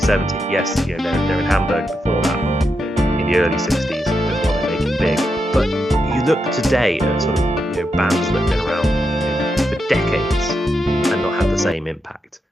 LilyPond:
<<
  \new Staff \with { instrumentName = "Upright piano" } { \time 4/4 \key d \minor \tempo 4 = 82 r2 <fis'' g''>16 f''16 d''16 c''16 d''16 c''16 f'8~ | f'8. r2. r16 | a''16 gis''16 g''16 d''16 c''16 d''16 c''16 g'16 f'8 a'8 r4 | r2. r8 <cis'' d''>16 c''16 | }
  \new Staff \with { instrumentName = "Lead electric guitar" } { \time 4/4 \key d \minor r4 r16 c'16 d'8 r2 | r4 c''16 d''16 a'16 c''16 d''16 a'16 c''16 d''16 a'8 a'8 | r2. f'16 g'16 a'16 c''16~ | c''4~ c''16 a'16 g'8 f'2 | }
  \new Staff \with { instrumentName = "Clean electric guitar" } { \time 4/4 \key d \minor <g bes d'>16 r8 <g bes d'>16 r8 <g bes d'>16 r8 <g bes d'>16 r8 <g bes d'>16 r8 <bes d'>16 | <f a d'>16 r8 <f a d'>16 r8 <f a d'>16 r8 <f a d'>16 r8 <f a d'>16 r8 <a d'>16 | r8. <f a d'>16 r8 <f a d'>16 r8 <f a d'>16 r8 <f a d'>16 r8 <a d'>16 | r8. <f a d'>16 r8 <f a d'>16 r8 <f a d'>16 r8 <f a d'>16 r8 <a d'>16 | }
  \new Staff \with { instrumentName = "Tonewheel organ" } { \time 4/4 \key d \minor <g bes d'>4 r8 <g bes d'>8. r8 <g bes d'>8. r8 | <f a d'>4 r8 <f a d'>8. r8 <f a d'>8. r8 | <f a f'>4 r8 <f a d'>8. r8 <f a f'>8. r8 | <f a d'>4 r8 <f a f'>8. r8 <f a e''>8. r8 | }
  \new Staff \with { instrumentName = "Fingered electric bass" } { \clef bass \time 4/4 \key d \minor g,,8 r8 e,,16 r16 g,,4 r16 bes,,8 d,8 r16 | d,4 c,16 r16 a,,8 r8 d,16 d,16 r8 g,8 | d,8 r8 c,16 r16 d,4 r16 f,8 a,,8 r16 | d,4 c,16 r16 a,,8 r8 d,16 d,16 r8 g,8 | }
  \new DrumStaff \with { instrumentName = "Drums" } \drummode { \time 4/4 <hh bd>8 hh8 <hh sn tamb>8 hh8 <hh bd>8 hh8 <hh sn tamb>8 <hh bd>8 | <hh bd>8 hh8 <hh sn tamb>8 hh8 <hh bd>8 hh8 <hh sn tamb>8 <hh bd>8 | <hh bd>8 hh8 <hh sn tamb>8 hh8 <hh bd>8 hh8 <hh sn tamb>8 <hh bd>8 | <hh bd>8 hh8 <hh sn tamb>8 hh8 <hh bd>8 hh8 <hh sn tamb>8 <hh bd>8 | }
>>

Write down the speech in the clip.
seventy. Yes, you know they're they're in Hamburg before that, and you know in the early sixties before they make it big. But you look today at sort of you know bands that have been around you know for decades Mm. and not had the same impact.